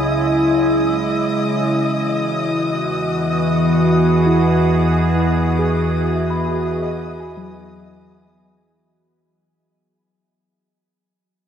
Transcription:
0.00 1.66 C#2 medium
0.00 1.71 C#3 medium
0.00 1.71 G#3 medium
0.00 4.03 E4 medium
0.00 2.71 D#5 medium
0.00 8.87 D#5 medium
0.00 1.72 E5 medium
0.00 1.71 F#5 medium
0.00 8.87 D#6 medium
1.70 8.79 E2 medium
1.70 8.83 E3 medium
2.04 8.83 F#4 medium
2.66 8.84 B3 medium
3.00 8.84 G#4 medium
4.26 5.77 E4 medium
5.59 6.66 G#4 medium
6.15 7.00 E5 soft
6.30 7.38 B5 medium
6.48 9.35 F#4 medium
6.82 9.69 D#5 medium
7.20 8.74 G#5 medium
7.37 10.24 F#3 medium

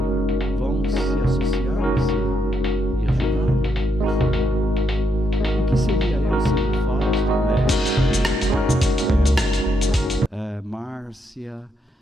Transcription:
0.00 2.90 F#1 medium
0.00 0.93 G#3 medium
0.00 0.94 C#4 medium
0.00 0.96 D#4 medium
0.00 0.98 F#4 medium
0.00 1.00 A#4 medium
0.29 open hi-hat soft
0.41 open hi-hat medium
0.84 open hi-hat soft
0.93 1.75 G#3 medium
0.93 1.77 C#4 medium
0.93 1.78 D#4 medium
0.93 open hi-hat medium
0.98 1.79 F#4 medium
0.98 1.80 A#4 medium
1.24 low conga medium
1.41 open hi-hat soft
1.53 open hi-hat medium
1.76 2.89 G#3 medium
1.76 2.90 C#4 medium
1.76 2.91 D#4 medium
1.82 2.92 F#4 medium
1.82 2.93 A#4 medium
1.97 open hi-hat soft
1.97 low conga medium
2.09 open hi-hat medium
2.53 open hi-hat soft
2.64 open hi-hat medium
2.93 7.67 G#1 medium
3.08 open hi-hat soft
3.08 low conga medium
3.16 3.99 G#3 medium
3.16 4.01 C4 medium
3.16 4.02 D#4 medium
3.16 open hi-hat medium
3.22 4.03 F#4 medium
3.22 4.04 A#4 medium
3.48 low conga medium
3.64 open hi-hat soft
3.76 open hi-hat medium
4.00 5.39 G#3 medium
4.00 5.41 C4 medium
4.00 5.42 D#4 medium
4.06 5.43 F#4 medium
4.06 5.44 A#4 medium
4.21 open hi-hat soft
4.21 low conga medium
4.33 open hi-hat medium
4.77 open hi-hat soft
4.89 open hi-hat medium
5.33 open hi-hat soft
5.41 6.24 G#3 medium
5.41 6.25 C4 medium
5.41 open hi-hat medium
5.45 6.26 D#4 medium
5.45 6.27 F#4 medium
5.45 6.28 A#4 medium
5.72 low conga medium
5.89 open hi-hat soft
6.01 open hi-hat medium
6.25 6.96 G#3 medium
6.25 6.97 C4 medium
6.29 6.98 D#4 medium
6.29 6.99 F#4 medium
6.29 7.00 A#4 loud
6.45 open hi-hat soft
6.45 low conga medium
6.57 open hi-hat medium
6.73 open hi-hat soft
6.99 7.24 G#3 medium
6.99 7.25 C4 medium
6.99 7.25 D#4 medium
6.99 7.26 F#4 medium
6.99 open hi-hat soft
7.03 7.26 C5 medium
7.13 open hi-hat medium
7.27 7.64 G#3 medium
7.27 7.66 C4 medium
7.27 7.66 D#4 medium
7.27 7.67 F#4 medium
7.31 7.67 D#5 medium
7.57 open hi-hat soft
7.57 low conga medium
7.65 8.48 G#3 medium
7.65 8.49 C#4 medium
7.65 8.51 D#4 medium
7.65 open hi-hat medium
7.65 crash loud
7.69 8.51 F#4 medium
7.69 8.52 A#4 medium
7.69 kick loud
7.69 cabasa medium
7.86 open hi-hat soft
7.86 cabasa soft
7.97 8.09 F#1 medium
7.97 low conga medium
8.13 8.34 F#1 medium
8.13 open hi-hat soft
8.13 cabasa medium
8.25 cross-stick loud
8.25 open hi-hat medium
8.25 cabasa medium
8.41 8.51 F#1 medium
8.41 open hi-hat soft
8.41 cabasa soft
8.50 9.88 G#3 loud
8.50 9.90 C#4 medium
8.50 9.91 D#4 medium
8.54 9.92 F#4 medium
8.54 9.93 A#4 loud
8.54 kick medium
8.69 low conga medium
8.69 cabasa medium
8.81 kick loud
8.81 open hi-hat medium
8.81 cabasa medium
8.98 open hi-hat soft
8.98 cabasa soft
9.09 9.40 C#2 medium
9.09 kick loud
9.25 open hi-hat soft
9.25 cabasa medium
9.37 9.60 F#1 medium
9.37 cross-stick loud
9.37 open hi-hat medium
9.37 cabasa medium
9.53 open hi-hat soft
9.53 cabasa soft
9.66 10.17 F#1 medium
9.81 open hi-hat soft
9.81 cabasa medium
9.89 10.26 G#3 medium
9.89 10.26 C#4 medium
9.94 10.26 D#4 medium
9.94 10.26 F#4 medium
9.94 10.26 A#4 medium
9.94 kick loud
9.94 open hi-hat medium
9.94 cabasa medium
10.10 open hi-hat soft
10.10 cabasa soft
10.22 10.26 F#1 loud
10.22 low conga medium

